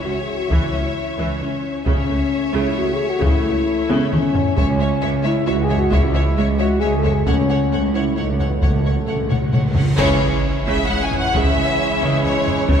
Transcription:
Already playing: E3 C#4 C#5 E5, impact
0.04 C#2 C#4 F#4
0.21 G#4
0.37 F#4
0.50 C#2 E3 E4, taiko
0.72 C#2 C#4
1.18 C#2 E3
1.40 C#2 C#4
1.85 C#2 C#3 E3 A3 C#4 C#5 E5, taiko
2.08 C#2 A3
2.53 C#2 C#3 E4
2.75 C#2 A3 F#4
2.93 G#4
3.09 F#4
3.20 C#2 C#3 E4, taiko
3.43 C#2 A3
3.89 C#2 C#3, taiko high
4.11 C#2 A3 C#4, taiko mid
4.35 taiko low
4.55 C#2 E3 G#3 C#4 C#5 E5, taiko
4.77 G#3 C#5 E5
5.02 C#2 G#3 C#5 E5
5.23 G#3 E4 C#5 E5
5.46 C#2 G#3 F#4 C#5 E5
5.63 G#4
5.68 G#3 C#5 E5, taiko low
5.78 F#4
5.90 C#2 G#3 E4 C#5 E5, taiko
6.13 G#3 C#5 E5
6.37 C#2 G#3 C#5 E5
6.58 G#3 F#4 C#5 E5
6.80 C#2 G#3 G#4 C#5 E5
6.97 A4
7.03 G#3 C#5 E5, taiko low
7.12 G#4
7.25 C#2 C#3 F#3 A3 C#4 C#5 F#5, taiko
7.35 C#3
7.43 C#3
7.48 C#3 A3 C#5 F#5
7.57 C#3
7.64 C#3
7.72 C#2 A3 C#5 F#5
7.80 C#3
7.87 C#3
7.93 C#3 A3 E4 C#5 F#5
8.02 C#3
8.10 C#3
8.16 C#2 C#3 A3 D#4 C#5 F#5
8.24 C#3
8.31 C#3 C#4
8.39 C#3 A3 C#5 F#5, taiko low
8.47 C#3 B3
8.55 C#3
8.62 C#2 C#3 A3 C#5 F#5, taiko, cymbal swell
8.70 C#3
8.77 C#3
8.84 C#3 A3 C#5 F#5
8.93 C#3
9.00 C#3
9.06 C#2 C#3 A3 C#5 F#5
9.16 C#3
9.23 C#3
9.30 C#3 A3 C#5 F#5, taiko low-mid
9.38 C#3
9.45 C#3
9.53 C#2 C#3 A3 C#5 F#5, taiko low-mid
9.60 C#3
9.68 C#3
9.75 C#3 A3 C#5 F#5, taiko low
9.82 C#3
9.90 C#3
9.98 C#2 C#3 E3 G#3 C#4 E4 G#4 C#5, concert bass drum, taiko, crash, sub drop
10.21 C#2 G#3
10.66 C#2 C#3 E5
10.89 C#2 G#3 F#5
11.03 G#5
11.11 taiko low
11.18 F#5
11.34 C#2 C#3 E5, taiko
11.56 C#2 G#3
12.01 C#2 C#3
12.24 C#2 G#3 C#5
12.47 taiko low
12.68 C#2 C#3 E3 A3 C#4 E4 A4 C#5, taiko

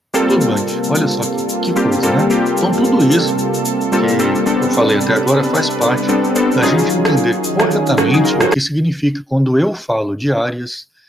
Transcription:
0.14 C3 G3 A#3 C4 F4 A4, shaker
0.30 shaker
0.41 shaker
0.57 shaker
0.68 shaker
0.84 shaker
0.95 shaker
1.11 shaker
1.22 shaker
1.38 shaker
1.49 shaker
1.65 shaker
1.76 G3 A#3 C4 F4 G4, shaker
1.92 shaker
2.03 G3 A#3 C4 F4 A4, shaker
2.19 shaker
2.30 G3 A#3 C4 F4 G4, shaker
2.46 shaker
2.57 shaker
2.73 shaker
2.84 shaker
3.00 shaker
3.11 shaker
3.27 shaker
3.38 shaker
3.54 shaker
3.65 shaker
3.81 shaker
3.92 G3 A#3 C4 F4 A4, shaker
4.08 shaker
4.19 G3 A#3 C4 F4 A4, shaker
4.35 shaker
4.46 G3 B3 C4 D4 A4 B4, shaker
4.62 shaker
4.73 shaker
4.89 shaker
5.01 shaker
5.16 shaker
5.28 shaker
5.43 shaker
5.55 shaker
5.70 shaker
5.81 shaker
5.97 shaker
6.08 G3 B3 C4 D4 A4, shaker
6.24 shaker
6.35 G3 B3 C4 D4 A4, shaker
6.51 shaker
6.62 D#3 F#3 C#4 D#4 F4 G#4, shaker
6.78 shaker
6.90 shaker
7.05 cross-stick, shaker
7.17 shaker
7.32 shaker
7.44 shaker
7.60 cross-stick, shaker
7.71 shaker
7.86 shaker
7.98 C#4 F#4, cross-stick, shaker
8.14 D#4 G#4, shaker
8.25 F4 A#4, shaker
8.40 F#4 C5, cross-stick, shaker

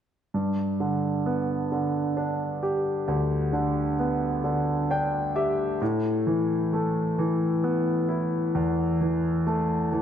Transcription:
0.34 G2
0.80 D3
1.26 B3
1.72 D3
2.17 D4
2.63 G4
3.08 D2
3.53 D3
3.99 B3
4.44 D3
4.91 D4 G5
5.36 G4 E5
5.81 A2
6.27 E3
6.73 A3
7.18 E3
7.64 B3
8.09 E4
8.55 E2
9.01 E3
9.47 A3
9.92 E3

